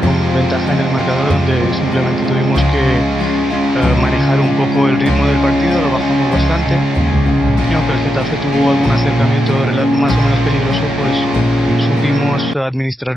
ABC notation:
X:1
M:4/4
L:1/16
Q:1/4=96
K:Dblyd
V:1 name="Overdriven electric guitar" clef=bass
[F,,C,F,A,CF]6 [F,,C,F,A,CF]8- [F,,C,F,A,CF]2 | [D,F,A,DF]6 [D,F,A,DF]8- [D,F,A,DF]2 | [D,F,A,DF]6 [D,F,A,DF]8- [D,F,A,DF]2 | [B,,F,B,DF]6 [B,,F,B,DF]8- [B,,F,B,DF]2 |
[B,,F,B,DF]6 [B,,F,B,DF]8- [B,,F,B,DF]2 |]
V:2 name="Steel-string acoustic guitar" clef=bass
[F,,C,F,A,CF]4 [F,A,CF]2 [F,A,CF]2 [F,,C,F,A,CF]4 [F,A,CF]2 [F,A,CF]2 | [D,F,A,DF]4 [F,A,DF]2 [A,DF]2 [D,F,A,DF]4 [F,A,DF]2 [A,DF]2 | [D,F,A,DF]4 [F,A,DF]2 [A,DF]2 [D,F,A,DF]4 [F,A,DF]2 [A,DF]2 | [B,,F,A,DA]4 [F,A,DA]2 [A,DA]2 [B,,F,A,DA]4 [F,A,DA]2 [A,DA]2 |
[B,,F,A,DA]4 [F,A,DA]2 [A,DA]2 [B,,F,A,DA]4 [F,A,DA]4 |]
V:3 name="Double bass" clef=bass
F,,8 F,,2 F,6 | D,,8 D,,2 D,6 | D,,8 D,,2 D,2 E,, D,, C,, B,,, | B,,,8 B,,,2 B,,6 |
B,,,8 B,,,2 B,,6 |]